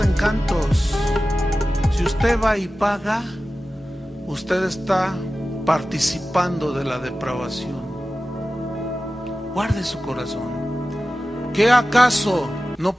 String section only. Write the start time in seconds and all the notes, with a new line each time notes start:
Already playing: D3 G#3 C#4 E4
2.51 C#3 F#3 A3 E4
9.73 D3 G#3 B3